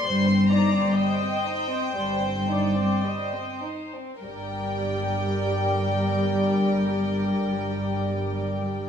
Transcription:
<<
  \new Staff \with { instrumentName = "Violin section" } { \time 4/4 \key g \minor \tempo 4 = 52 c'''8 bes''8 g''2~ g''8 r8 | g''1 | }
  \new Staff \with { instrumentName = "Viola section" } { \time 4/4 \key g \minor c''8 d''8 ees''4 c''8 d''8 ees''8 r8 | <g g'>1 | }
  \new Staff \with { instrumentName = "Violin section" } { \time 4/4 \key g \minor << { c''2.~ c''8. r16 | <bes' d''>1 | } \\ { g16 c'16 ees'16 c'16 g16 c'16 ees'16 c'16 g16 c'16 ees'16 c'16 g16 c'16 ees'16 c'16 | r1 | } >> }
  \new Staff \with { instrumentName = "Cello section" } { \clef bass \time 4/4 \key g \minor g,4 r4 g,4 r4 | g,1 | }
  \new Staff \with { instrumentName = "Double bass section" } { \clef bass \time 4/4 \key g \minor g,,4 r4 g,,4 r4 | g,,1 | }
>>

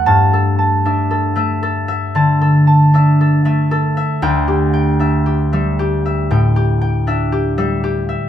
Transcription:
<<
  \new Staff \with { instrumentName = "Harp" } { \time 4/4 \key g \major \tempo 4 = 58 << { a''1 | g''1 | } \\ { a'16 a'16 a''16 e''16 a'16 e''16 a'16 e''16 a''16 a'16 a''16 e''16 a'16 e''16 a'16 e''16~ | e''16 g'16 g''16 e''16 g'16 e''16 g'16 e''16 g''16 g'16 g''16 e''16 g'16 e''16 g'16 e''16 | } >> }
  \new Staff \with { instrumentName = "Harp" } { \time 4/4 \key g \major <g, a>8. d'8 a8. d8. d'8 a8. | d,8. d'8 g8. a,8. d'8 g8. | }
>>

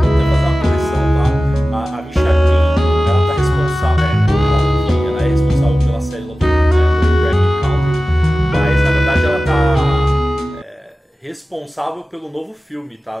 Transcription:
<<
  \new Staff \with { instrumentName = "Tenor saxophone" } { \time 7/8 \key cis \dorian \tempo 4 = 99 e'4 gis2 r8 | cis'4 gis'4 fis'4 fis'8 | gis'4 b2 r8 | dis'8 fis'4 gis'8 fis'4. |
b'4. ais'8 gis'4 r8 | }
  \new Staff \with { instrumentName = "Vibraphone" } { \time 7/8 \key cis \dorian gis'8 e'8 fis'8 e'8 cis'8 b4 | fis'4 gis'4 fis'4 fis'8 | gis'8 e'8 fis'8 e'8 cis'8 b4 | fis'4 gis'4 fis'4 fis'8 |
gis'8 e'8 fis'8 e'8 cis'8 b4 | }
  \new Staff \with { instrumentName = "Grand piano" } { \time 7/8 \key cis \dorian r2 r8 cis''8 fis''8 | r2. r8 | r2. r8 | r2. r8 |
r2. r8 | }
  \new Staff \with { instrumentName = "Grand piano" } { \time 7/8 \key cis \dorian <e gis b dis''>2.~ <e gis b dis''>8 | <fis ais cis' dis'>2.~ <fis ais cis' dis'>8 | <e gis b dis'>2.~ <e gis b dis'>8 | <fis ais cis' dis'>2.~ <fis ais cis' dis'>8 |
<e gis b dis'>2.~ <e gis b dis'>8 | }
  \new Staff \with { instrumentName = "Picked electric bass" } { \clef bass \time 7/8 \key cis \dorian cis,4 e,16 r16 cis,8 cis16 cis,8 r8. | dis,4 dis,16 r16 fis,16 r16 cis,16 cis16 r16 dis,16 dis16 gis,16 | cis,4 e,16 r16 cis,8 cis16 cis,8 r8. | dis,4 dis,16 r16 fis,16 r16 cis,16 cis16 r16 dis,16 dis16 bis,,16 |
cis,4 e,16 r16 cis,8 cis16 cis,8 r8. | }
  \new DrumStaff \with { instrumentName = "Drums" } \drummode { \time 7/8 <hh bd>8 hh8 <hh sn>8 hh8 hh8 hh8 hh8 | <hh bd>8 hh8 <hh sn>8 hh8 hh8 hh8 hh8 | <hh bd>8 hh8 <hh sn>8 hh8 <hh bd>8 hh8 hh8 | <hh bd>8 hh8 <hh sn>8 hh8 hh8 <hh sn>8 hh8 |
<hh bd>8 hh8 <hh sn>8 hh8 hh8 hh8 <hh sn>8 | }
>>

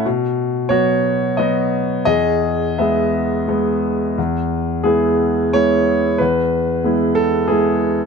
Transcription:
<<
  \new Staff \with { instrumentName = "Grand piano" } { \time 3/4 \key e \major \tempo 4 = 90 r4 <fis' cis''>4 <fis' dis''>4 | <gis' dis''>4 <gis' e''>4. r8 | r4 gis'4 cis''4 | b'4. a'8 gis'4 | }
  \new Staff \with { instrumentName = "Grand piano" } { \time 3/4 \key e \major b,4 <fis b>4 <fis b>4 | e,4 <gis b>4 <gis b>4 | e,4 <gis b e'>4 <gis b e'>4 | e,4 <gis b e'>4 <gis b e'>4 | }
>>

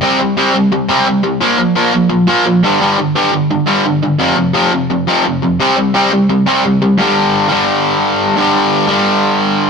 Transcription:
\new Staff \with { instrumentName = "Overdriven electric guitar" } { \clef bass \time 4/4 \key c \major \tempo 4 = 173 <c g c'>8 <c g>8 <c g c'>8 <c g>8 <c g>8 <c g c'>8 <c g>8 <c g>8 | <bes, f bes>8 <bes, f>8 <bes, f bes>8 <bes, f>8 <bes, f>8 <bes, f bes>8 <bes, f>8 <g, d g>8 | <g, d g>8 <g, d>8 <g, d g>8 <g, d>8 <g, d>8 <g, d g>8 <g, d>8 <g, d>8 | <f, c f>8 <f, c>8 <f, c f>8 <f, c>8 <f, c>8 <f, c f>8 <f, c>8 <f, c>8 |
<c g c'>8 <c g>8 <c g c'>8 <c g>8 <c g>8 <c g c'>8 <c g>8 <c g>8 | <g, d g>4. <g, d g>2~ <g, d g>8 | <g, d g>4. <g, d g>2~ <g, d g>8 | }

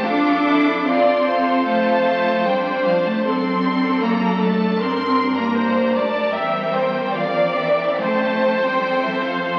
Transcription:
<<
  \new Staff \with { instrumentName = "Violin section" } { \time 4/4 \key f \major \tempo 4 = 76 d'''4 c'''4 a''4 g''8 f''16 a''16 | c'''4 bes''8 a''8 c'''8. bes''8. a''8 | g''4 f''8 e''8 a''8. g''8 e''16 f''8 | }
  \new Staff \with { instrumentName = "Viola section" } { \time 4/4 \key f \major a'4 d''8 c''2~ c''8 | a'8 a'4. bes'4 c''8 d''8 | e''8 c''8 d''4 c''2 | }
  \new Staff \with { instrumentName = "Violin section" } { \time 4/4 \key f \major << { a'4 a'2 c''4 | a'2 bes'2~ | bes'2 a'2 | } \\ { f'8 e'8 f'8 f'4. d'4 | d'1 | c'1 | } >> }
  \new Staff \with { instrumentName = "Cello section" } { \time 4/4 \key f \major d'4 c'4 a4 g8 f16 a16 | c'4 bes8 a8 c'8. bes8. a8 | g4 f8 e8 a8. g8 e16 f8 | }
  \new Staff \with { instrumentName = "Double bass section" } { \clef bass \time 4/4 \key f \major f,1 | fis,2 g,2 | e,2 f,2 | }
>>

